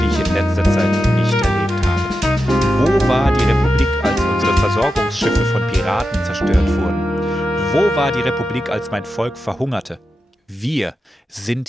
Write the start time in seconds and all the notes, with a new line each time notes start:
Already playing: D2 G3 A#3 D4 F4
0.11 snare
0.15 D#4
0.25 F2 D#4, kick, hi-hat pedal, ride
0.56 D#4
0.65 G2 G3 A#3 F4 D5, kick, ride
0.78 snare
0.92 snare
1.04 A#2, kick, ride
1.29 A#4, ride
1.43 G2 G4, kick, hi-hat pedal, ride
1.69 F4, ride
1.83 F2 F4, kick, ride
1.96 snare
2.09 muted upright bass stroke, snare
2.22 C2 D#4, kick, hi-hat pedal, ride
2.36 snare
2.46 G#3 C4 D#4 F4 G4, snare
2.61 G#1, kick, hi-hat pedal, ride
2.85 G4, ride
2.99 A#1 G#3 C4 D4 F4 G4, kick, ride
3.24 G#4, kick
3.39 C2, kick, hi-hat pedal, ride
3.64 A#4
3.78 D2, kick, ride
4.02 G#3 C4 D#4 G4, snare
4.17 F2 F4, kick, ride
4.42 F4, snare
4.57 G2, kick, hi-hat pedal, ride
4.81 G4, muted upright bass stroke, ride
4.96 G#2 G#4, kick, hi-hat pedal, ride
5.21 G#3 C4 D4 F4 A#4, muted upright bass stroke, snare, ride
5.35 A#2, kick, ride
5.61 A#3
5.74 G#2 C4, kick, hi-hat pedal, ride
5.99 D4, muted upright bass stroke, ride
6.14 F2, kick, ride
6.40 D#2 G3 A#3 D4 F4, muted upright bass stroke
6.49 D#3
6.53 D#2 G3 A#3 A#4, kick, crash
6.61 D4
6.67 F4
6.79 cymbal swell